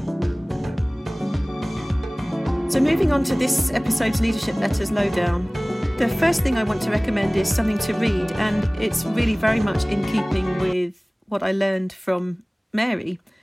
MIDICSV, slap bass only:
0, 0, Header, 1, 3, 480
1, 0, Start_track
1, 0, Key_signature, 2, "major"
1, 0, Tempo, 560748
1, 668, Time_signature, 4, 2, 24, 8
1, 9186, End_track
2, 0, Start_track
2, 0, Title_t, "Slap bass"
2, 0, Program_c, 0, 36
2, 188, Note_on_c, 0, 40, 84
2, 273, Note_off_c, 0, 40, 0
2, 427, Note_on_c, 0, 28, 74
2, 512, Note_off_c, 0, 28, 0
2, 547, Note_on_c, 0, 28, 98
2, 632, Note_off_c, 0, 28, 0
2, 667, Note_on_c, 0, 38, 91
2, 837, Note_off_c, 0, 38, 0
2, 906, Note_on_c, 0, 33, 82
2, 992, Note_off_c, 0, 33, 0
2, 1147, Note_on_c, 0, 38, 81
2, 1233, Note_off_c, 0, 38, 0
2, 1387, Note_on_c, 0, 33, 96
2, 1472, Note_off_c, 0, 33, 0
2, 1508, Note_on_c, 0, 33, 87
2, 1593, Note_off_c, 0, 33, 0
2, 1627, Note_on_c, 0, 38, 92
2, 1712, Note_off_c, 0, 38, 0
2, 1869, Note_on_c, 0, 33, 84
2, 1953, Note_off_c, 0, 33, 0
2, 2107, Note_on_c, 0, 38, 87
2, 2277, Note_off_c, 0, 38, 0
2, 2344, Note_on_c, 0, 33, 87
2, 2431, Note_off_c, 0, 33, 0
2, 2465, Note_on_c, 0, 33, 95
2, 2551, Note_off_c, 0, 33, 0
2, 2586, Note_on_c, 0, 38, 90
2, 2756, Note_off_c, 0, 38, 0
2, 2824, Note_on_c, 0, 33, 83
2, 2911, Note_off_c, 0, 33, 0
2, 3068, Note_on_c, 0, 38, 82
2, 3153, Note_off_c, 0, 38, 0
2, 3302, Note_on_c, 0, 33, 94
2, 3390, Note_off_c, 0, 33, 0
2, 3427, Note_on_c, 0, 33, 85
2, 3512, Note_off_c, 0, 33, 0
2, 3549, Note_on_c, 0, 38, 96
2, 3633, Note_off_c, 0, 38, 0
2, 3785, Note_on_c, 0, 33, 88
2, 3871, Note_off_c, 0, 33, 0
2, 4028, Note_on_c, 0, 38, 88
2, 4197, Note_off_c, 0, 38, 0
2, 4266, Note_on_c, 0, 33, 91
2, 4352, Note_off_c, 0, 33, 0
2, 4385, Note_on_c, 0, 33, 94
2, 4471, Note_off_c, 0, 33, 0
2, 4507, Note_on_c, 0, 43, 96
2, 4677, Note_off_c, 0, 43, 0
2, 4743, Note_on_c, 0, 31, 86
2, 4830, Note_off_c, 0, 31, 0
2, 4989, Note_on_c, 0, 43, 85
2, 5073, Note_off_c, 0, 43, 0
2, 5225, Note_on_c, 0, 31, 98
2, 5311, Note_off_c, 0, 31, 0
2, 5344, Note_on_c, 0, 31, 88
2, 5431, Note_off_c, 0, 31, 0
2, 5467, Note_on_c, 0, 43, 93
2, 5553, Note_off_c, 0, 43, 0
2, 5703, Note_on_c, 0, 31, 89
2, 5790, Note_off_c, 0, 31, 0
2, 5947, Note_on_c, 0, 43, 93
2, 6117, Note_off_c, 0, 43, 0
2, 6182, Note_on_c, 0, 28, 93
2, 6270, Note_off_c, 0, 28, 0
2, 6303, Note_on_c, 0, 28, 96
2, 6390, Note_off_c, 0, 28, 0
2, 6427, Note_on_c, 0, 40, 94
2, 6597, Note_off_c, 0, 40, 0
2, 6663, Note_on_c, 0, 28, 87
2, 6750, Note_off_c, 0, 28, 0
2, 6907, Note_on_c, 0, 40, 81
2, 6992, Note_off_c, 0, 40, 0
2, 7142, Note_on_c, 0, 28, 96
2, 7230, Note_off_c, 0, 28, 0
2, 7266, Note_on_c, 0, 28, 86
2, 7351, Note_off_c, 0, 28, 0
2, 7387, Note_on_c, 0, 40, 96
2, 7473, Note_off_c, 0, 40, 0
2, 7623, Note_on_c, 0, 28, 85
2, 7710, Note_off_c, 0, 28, 0
2, 7868, Note_on_c, 0, 40, 95
2, 8037, Note_off_c, 0, 40, 0
2, 8106, Note_on_c, 0, 28, 88
2, 8192, Note_off_c, 0, 28, 0
2, 8226, Note_on_c, 0, 28, 88
2, 8311, Note_off_c, 0, 28, 0
2, 8349, Note_on_c, 0, 38, 94
2, 8518, Note_off_c, 0, 38, 0
2, 8587, Note_on_c, 0, 33, 91
2, 8672, Note_off_c, 0, 33, 0
2, 8830, Note_on_c, 0, 38, 84
2, 8914, Note_off_c, 0, 38, 0
2, 9069, Note_on_c, 0, 33, 99
2, 9153, Note_off_c, 0, 33, 0
2, 9186, End_track
3, 0, Start_track
3, 0, Title_t, "Muted slap bass strokes"
3, 68, Note_on_c, 9, 29, 42
3, 153, Note_off_c, 9, 29, 0
3, 1988, Note_on_c, 9, 29, 42
3, 2074, Note_off_c, 9, 29, 0
3, 6783, Note_on_c, 9, 29, 43
3, 6868, Note_off_c, 9, 29, 0
3, 9186, End_track
0, 0, End_of_file